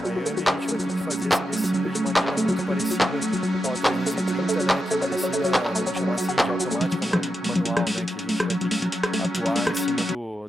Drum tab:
HH |----------------|----------------|----------------|----------------|
SH |x-xxx-xxx-xxx-xx|x-xxx-xxx-xxx-xx|x-xxx-xxx-xxx-xx|x-xxx-xxx-xxx-xx|
CP |----x-------x---|----xx------x---|----x-------x---|----xx------x---|
SD |----------------|----------------|----------------|----------------|

HH |xxoxxxoxxxoxxxox|xxoxxxoxxxoxxxox|
SH |----------------|----------------|
CP |----------------|----------------|
SD |---r-----r-----r|-----r-----r----|